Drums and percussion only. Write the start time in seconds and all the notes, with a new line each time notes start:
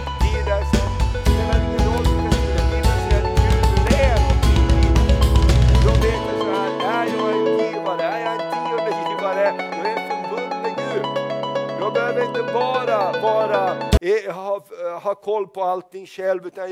0.21 kick, ride
0.73 kick, snare, ride
1.00 kick, ride
1.25 kick, ride, tambourine
1.53 kick
1.79 kick, ride
1.92 tambourine
2.04 kick, tambourine
2.17 tambourine
2.32 kick, snare, ride
2.58 kick, ride
2.83 kick, ride, tambourine
3.11 kick
3.37 kick, ride
3.50 kick, tambourine
3.63 kick, tambourine
3.77 kick, tambourine
3.90 kick, snare, ride
4.04 kick
4.17 kick, ride
4.30 kick
4.43 kick, ride, tambourine
4.56 kick
4.70 kick
4.83 kick
4.96 kick, ride
5.09 kick, tambourine
5.22 kick, tambourine
5.35 kick, tambourine
5.42 kick
5.49 kick, snare, ride
5.56 kick
5.62 kick
5.69 kick
5.75 kick, ride
5.82 kick
5.88 kick
5.95 kick
13.92 kick, closed hi-hat, tambourine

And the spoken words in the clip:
tider som spelar ingen roll vilka tider. Bibeln säger att Gud ler åt dyrtider. Och då vet jag så här, är jag en givare, är jag en tionde givare, då är jag förbund med Gud. Då behöver jag inte bara vara, eh, ha, eh, ha koll på allting själv, utan